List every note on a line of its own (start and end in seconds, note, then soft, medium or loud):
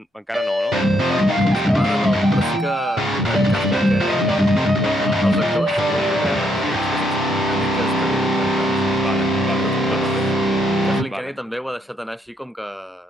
0.35 0.73 D5 medium
0.72 0.81 C2 medium
0.72 0.81 G2 loud
0.72 1.11 C5 loud
0.82 0.97 C2 medium
0.82 0.97 G2 medium
1.00 1.18 F2 medium
1.00 1.19 C3 loud
1.00 1.19 F3 loud
1.11 1.28 D#5 loud
1.19 1.28 C2 medium
1.19 1.29 G2 medium
1.29 1.37 G#2 medium
1.29 1.37 D#3 medium
1.29 1.51 F5 loud
1.37 1.45 C2 medium
1.37 1.45 G2 medium
1.46 1.54 C2 medium
1.46 1.55 G2 medium
1.51 1.64 F2 medium
1.51 1.69 G5 loud
1.55 1.65 C3 medium
1.65 1.74 C2 medium
1.65 1.74 G2 medium
1.69 2.20 F5 loud
1.75 1.84 C2 medium
1.75 1.85 G2 medium
1.84 2.03 C#2 loud
1.84 2.03 G#2 loud
1.84 2.04 C#3 medium
2.04 2.12 C2 medium
2.04 2.13 G2 medium
2.13 2.21 C2 loud
2.13 2.21 G2 loud
2.22 2.31 C2 medium
2.22 2.31 G2 medium
2.22 2.95 G5 loud
2.32 2.41 C2 medium
2.32 2.41 G2 medium
2.41 2.50 D#2 loud
2.41 2.51 A#2 medium
2.98 3.16 C#2 medium
2.98 3.16 G#2 loud
2.98 3.17 C#3 loud
3.16 3.25 C2 medium
3.16 3.26 G2 medium
3.25 3.34 D#2 medium
3.25 3.35 A#2 loud
3.35 3.43 C2 medium
3.35 3.44 G2 medium
3.35 3.70 D5 loud
3.44 3.53 C2 medium
3.44 3.53 G2 medium
3.54 3.62 C2 loud
3.54 3.63 G2 loud
3.64 3.71 C2 medium
3.64 3.72 G2 medium
3.72 3.81 C2 loud
3.72 3.81 G2 loud
3.72 4.09 C5 loud
3.82 3.97 C2 medium
3.82 3.97 G2 medium
4.01 4.19 F2 medium
4.01 4.20 C3 medium
4.01 4.20 F3 loud
4.09 4.27 D#5 loud
4.20 4.29 C2 medium
4.20 4.30 G2 medium
4.29 4.38 G#2 medium
4.29 4.39 D#3 loud
4.29 5.58 D#5 loud
4.39 4.46 C2 medium
4.39 4.46 G2 medium
4.47 4.56 C2 medium
4.47 4.57 G2 medium
4.56 4.65 F2 medium
4.56 4.66 C3 medium
4.66 4.74 C2 medium
4.66 4.74 G2 medium
4.75 4.84 C2 medium
4.75 4.84 G2 medium
4.84 5.03 C#2 medium
4.84 5.03 G#2 loud
4.84 5.04 C#3 loud
5.03 5.11 C2 medium
5.03 5.12 G2 medium
5.12 5.20 C2 medium
5.12 5.21 G2 loud
5.22 5.31 C2 medium
5.22 5.32 G2 medium
5.32 5.41 C2 medium
5.32 5.41 G2 medium
5.41 5.50 D#2 medium
5.41 5.51 A#2 loud
5.58 6.32 D5 loud
5.78 5.96 G2 medium
5.78 5.97 D3 medium
5.78 5.97 G3 loud
5.96 6.14 C2 medium
5.96 6.16 G2 loud
5.96 6.16 C3 loud
6.15 6.24 G#2 medium
6.15 6.25 D#3 medium
6.25 6.34 F#2 medium
6.25 6.35 C#3 medium
6.35 6.62 C2 medium
6.35 6.62 G2 medium
6.35 6.63 C3 loud
6.63 6.70 G2 loud
6.63 6.73 D3 loud
6.71 10.94 C2 medium
6.71 10.97 G2 loud
6.75 10.99 C3 loud